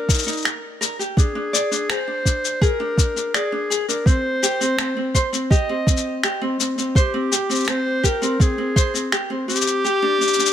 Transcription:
Already playing: A#4
0.09 D#4, kick, shaker
0.14 shaker
0.18 shaker
0.23 D#4, shaker
0.28 shaker
0.32 shaker
0.37 shaker
0.42 A#4, finger snap, shaker
0.46 shaker
0.81 A#4, shaker
0.99 G4, shaker
1.17 D4 G#4, kick, shaker
1.35 D4
1.53 D5, shaker
1.71 D4, shaker
1.89 G#4 C5, finger snap, shaker
2.07 D4
2.25 D4, kick, shaker
2.45 shaker
2.61 G#4 A#4, kick, shaker
2.80 D4
2.97 D4, kick, shaker
3.16 D4, shaker
3.34 G#4 D5, finger snap, shaker
3.52 D4
3.70 G#4, shaker
3.88 D4 A#4, shaker
4.06 C4 C5, kick, shaker
4.43 G4, shaker
4.61 C4, shaker
4.78 C4, finger snap, shaker
4.97 C4
5.14 C5, kick, shaker
5.33 C4, shaker
5.51 G4 D#5, kick, shaker
5.69 C4
5.87 C4, kick, shaker
5.97 shaker
6.23 G4, finger snap, shaker
6.42 C4
6.60 C4, shaker
6.78 C4, shaker
6.95 G4 C5, kick, shaker
7.14 C4
7.32 G4, shaker
7.49 C4, shaker
7.55 shaker
7.60 shaker
7.64 C4, finger snap, shaker
7.68 C5, shaker
8.03 G4 A#4, kick, shaker
8.22 C4, shaker
8.40 C4 G#4, kick, shaker
8.58 C4
8.76 C5, kick, shaker
8.94 C4, shaker
9.12 G4, finger snap, shaker
9.30 C4
9.48 C4 G4, shaker
9.55 shaker
9.61 shaker
9.67 shaker
9.84 G4, shaker
10.02 D4
10.21 D4, shaker
10.27 shaker
10.33 shaker
10.39 D4, shaker
10.46 shaker

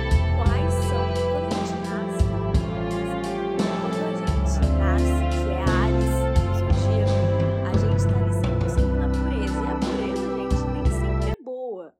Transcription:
Already playing: C3 E3 A#3 C4 E4 G4 A4 C5
0.11 E1, kick, closed hi-hat
0.45 F1 F3 G3 A3 E4 F4 G4 B4, kick, closed hi-hat
0.53 G4 A4
0.82 closed hi-hat
1.15 closed hi-hat
1.49 F3 G3 E4 G4, snare, closed hi-hat
1.84 G3 A3 E4, closed hi-hat
2.19 G#1, kick, closed hi-hat
2.53 A1 A2 F3 G3 A3 C#4 F4 G4 A4, kick, closed hi-hat
2.91 closed hi-hat
3.23 G4, closed hi-hat
3.57 F3 G3 C#4 E4 A4, snare, closed hi-hat
3.92 closed hi-hat
4.27 C#2, kick, closed hi-hat
4.62 D2 D3 F3 A3 C4 D#4 F4 D5 E5, kick, closed hi-hat
4.69 E5
4.98 closed hi-hat
5.31 closed hi-hat
5.65 C2 C3 F3 G#3 A3 C4 F4 A4 C5, snare, closed hi-hat
5.73 A3
6.01 A4, closed hi-hat
6.36 F#1 F4, kick, closed hi-hat
6.67 G1 G2 E3 G3 C4 E4 G4 B4, kick
6.71 G3 C4 E4, snare
6.77 C5
7.06 snare
7.22 high tom
7.40 high tom
7.71 G1 G2 F3 A3 E4 A4 B4, mid tom
7.91 mid tom
8.09 mid tom
8.43 B1, floor tom
8.61 floor tom
8.76 C2 C3 E3 G3 C4 D4 B4 G5 B5 E6, kick, closed hi-hat
8.83 E4
9.13 closed hi-hat
9.46 A4, closed hi-hat
9.80 G3 C4 D#4 G4 B4, snare, closed hi-hat
9.87 E4
10.16 closed hi-hat
10.50 B1 D4, kick, closed hi-hat
10.83 C2 C3 G3 A3 E4 F4 G#4 E5 A5, kick, closed hi-hat
10.92 A4
11.21 closed hi-hat

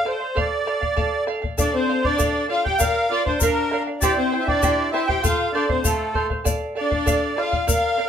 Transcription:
0.05 A4 C5 D5 F5, bombo rim
0.21 D5 F5
0.35 A4 D5 F5, bombo low
0.66 A4 D5 F5, bombo rim
0.81 D5 F5, bombo low
0.96 A4 D5 F5, bombo low
1.27 A4 D5 F5, bombo rim
1.42 D5 F5, bombo low
1.58 D4 A4 D5 F5, bombo low, shaker
1.73 C4 C5
1.88 A4 D5 F5
2.03 D4 D5 F5, bombo low
2.18 A4 D5 F5, bombo low, shaker
2.49 F4 A4 D5 F5
2.64 G4 D5 F5 G5, bombo low
2.79 A#4 D5 F5, bombo low, shaker
3.10 F4 A#4 D5 F5
3.24 D4 C5 D5 F5, bombo low
3.39 D4 A#4 D5 F5, bombo low, shaker
3.71 A#4 D5 F5, bombo rim
3.87 D5 F5
4.00 E4 G4 C5 D5 E5 G5, bombo low, shaker
4.17 C4 C5
4.32 E4 C5 E5 G5
4.40 F4 E5
4.47 D4 E4 C5 D5 G5, bombo low
4.62 E4 G4 C5 E5 G5, bombo low, shaker
4.91 E4 C5 E5 G5, bombo rim
5.06 E4 G4 C5 G5, bombo low
5.23 F4 A4 C5 F5, bombo low, shaker
5.52 D4 A4 C5 D5 F5
5.68 C4 C5 F5, bombo low
5.84 A3 A4 C5 F5, bombo low, shaker
6.14 A4 C5 F5, bombo low
6.30 C5 F5, bombo low
6.44 A4 D5 F5, bombo low, shaker
6.75 D4 A4 D5 F5
6.91 D5 F5, bombo low
7.06 A4 D5 F5, bombo low, shaker
7.37 F4 A4 D5 F5, bombo rim
7.52 D5 F5, bombo low
7.67 A#4 D5 F5, bombo low, shaker
7.98 A#4 D5 F5

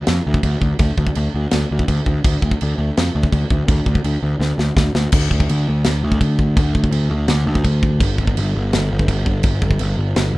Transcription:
0.07 F2, snare, china
0.27 D2
0.34 kick
0.43 D2, kick, china
0.61 D2, kick
0.79 D2, kick, china
0.97 D2, kick
1.07 kick
1.15 D2, china
1.34 D2
1.51 D2, snare, china
1.71 D2
1.79 kick
1.88 D2, kick, china
2.06 D2, kick
2.24 D2, kick, china
2.42 D2, kick
2.51 kick
2.61 D2, china
2.78 D2
2.97 F2, snare, china
3.15 D2
3.23 kick
3.32 D2, kick, china
3.50 D2, kick
3.68 D2, kick, china
3.86 D2, kick
3.95 kick
4.04 D2, china
4.23 D2
4.39 D2, snare
4.58 D2, snare
4.76 D2, kick, snare
4.95 D2, snare
5.12 D2, kick, crash, china
5.30 D2, kick
5.40 kick
5.49 D2, china
5.69 D2
5.84 D2, snare, china
6.04 D2
6.12 kick
6.21 D2, kick, china
6.39 kick
6.57 D2, kick, china
6.75 D2, kick
6.84 kick
6.91 D2, china
7.10 D2
7.28 D2, snare, china
7.47 D2
7.55 kick
7.64 D2, kick, china
7.83 kick
8.00 G1, kick, china
8.18 G1, kick
8.27 kick
8.37 G1, china
8.56 G1
8.73 G1, snare, china
8.92 G1
8.99 kick
9.08 G1, kick, china
9.26 kick
9.43 G1, kick, china
9.62 G1, kick
9.71 kick
9.79 G1, china
9.98 G1
10.16 G1, snare, china
10.34 G1

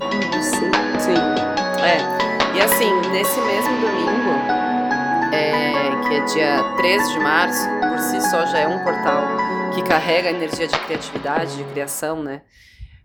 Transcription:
Already playing: G#1 G#2
0.11 B2 B5 B6, closed hi-hat
0.22 closed hi-hat
0.32 D#3 A5 A6, closed hi-hat
0.53 G#1 G#3 A5 A6, kick, closed hi-hat
0.74 B3 G#5 G#6, clap, closed hi-hat
0.94 G#1 G#3 D#5, kick
1.16 G#1 D#3 F#5 F#6, kick, closed hi-hat
1.36 F#2 B2, closed hi-hat
1.57 F#2 C#5 G#5 G#6, closed hi-hat
1.78 C#3, open hi-hat
1.89 A5 A6
1.99 F#3, closed hi-hat
2.20 A3 B5 B6, cross-stick, closed hi-hat
2.40 C#4 C#5 C#6, clap, closed hi-hat
2.61 A3, clap, closed hi-hat
2.72 B5 B6, cross-stick
2.82 F#3, closed hi-hat
3.03 C#3, closed hi-hat
3.24 G#2 C#5 C#6, downlifter
3.45 B2 B5 B6
3.66 D#3 A5 A6
3.86 G#3 A5 A6
4.07 B3 G#5 G#6
4.28 G#3
4.48 D#3 F#5 F#6
4.70 B2
4.90 C#3 G#5 G#6
5.11 E3
5.22 A5 A6
5.32 G#3
5.53 B3 B5 B6
5.74 C#4 C#5 C#6
5.95 B3
6.05 B5 B6
6.15 G#3
6.36 E3
6.57 G#2 C#5 C#6
6.78 B2 B5 B6
6.99 D#3 A5 A6
7.20 G#3 A5 A6
7.40 B3 G#5 G#6
7.61 G#3
7.82 D#3 F#5 F#6
8.02 B2
8.24 F#2 G#5 G#6
8.45 C#3
8.55 A5 A6
8.65 F#3
8.86 A3 B5 B6
9.07 C#4 C#5 C#6
9.28 A3
9.38 B5 B6
9.49 F#3
9.70 C#3
9.91 G#1, kick, crash
10.53 G#1, kick
10.74 clap
10.95 G#1, kick
11.15 G#1, kick
11.36 C#3

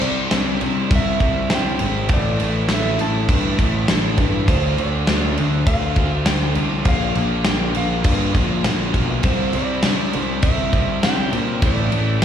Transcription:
Already playing: C3 G3 C4
0.01 C2 C3 E3 G3 C4 E4 D5, crash
0.30 C2 C3 E3 G3 C4 E4, snare, crash
0.60 C2 C3 E3 G3 C4 E4, crash
0.89 C2 C3 E3 G3 C4 E4, kick, crash
0.95 E5
1.19 C2 C3 E3 G3 C4 E4, kick, crash
1.50 C2 C3 E3 G3 C4 E4, snare, crash
1.55 G5
1.79 G#1 C3 E3 G3 C4 E4, crash
2.08 A1 A2 E3 A3 D4 E4, kick, crash
2.14 D5
2.39 A1 A2 E3 A3 D4 E4, crash
2.68 A1 A2 E3 A3 D4 E4, snare, crash
2.73 E5
2.97 A1 A2 E3 A3 D4 E4 A5, crash
3.27 G2 A2 E3 A3 D4 E4, kick, crash
3.57 A1 A2 E3 A3 D4 E4, kick, crash
3.87 A1 A2 E3 A3 D4 E4, snare, crash
4.16 G2 A2 E3 A3 D4 E4, kick, crash
4.46 D2 D3 A3 D4 F4 C5, kick, crash
4.76 D2 D3 A3 D4 F4 D5, crash
5.05 D2 D3 A3 D4 F4, snare, crash
5.35 D3 A3 D4 F4, crash
5.40 D2
5.65 D2 D3 A3 D4 F4 F5, kick, crash
5.96 D2 D3 A3 D4 F4, kick, crash
6.26 D2 D3 A3 D4 F4 G5, snare, crash
6.55 C2 D3 A3 D4 F4, crash
6.85 A#1 A#2 D3 F3 A#3 D4 F4 F5, kick, crash
7.15 A#1 A#2 D3 F3 A#3 D4 F4, crash
7.44 A#1 A#2 D3 F3 A#3 D4 F4, snare, crash
7.49 G5
7.74 A#1 A#2 D3 F3 A#3 D4 F4 F5, crash
8.04 G2 A#2 D3 F3 A#3 D4 F4, kick, crash
8.34 A#1 A#2 D3 F3 A#3 D4 F4, kick, crash
8.63 A#1 A#2 D3 F3 A#3 D4 F4, snare, crash
8.93 B1 A#2 D3 F3 A#3 D4 F4, kick, crash
9.22 C2 C3 E3 G3 C4 E4 C5, kick, crash
9.51 C2 C3 E3 G3 C4 E4 D5, crash
9.82 C2 C3 E3 G3 C4 E4, snare, crash
10.13 C2 C3 E3 G3 C4 E4, crash
10.41 C2 C3 E3 G3 C4 E4 E5, kick, crash
10.71 C2 C3 E3 G3 C4 E4, kick, crash
11.03 C2 C3 E3 G3 C4 E4 G5, snare, crash
11.32 A#2 C3 E3 G3 C4 E4, crash
11.61 A1 A2 E3 A3 D4 E4, kick, crash
11.66 D5
11.92 A1 A2 E3 A3 D4 E4, crash
12.20 A2

